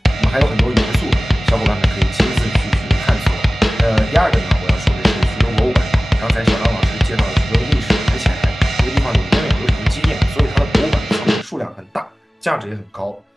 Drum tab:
CC |x-x-x-x-x-x-x-x-|x-x-x-x-x-x-x-x-|x-x-x-x-x-x-x-x-|x-x-x-x-x-x-x---|
SD |----o-------o---|----o-------o---|----o-------o---|----o-------o-oo|
BD |oooooooooooooooo|oooooooooooooooo|oooooooooooooooo|oooooooooooooo--|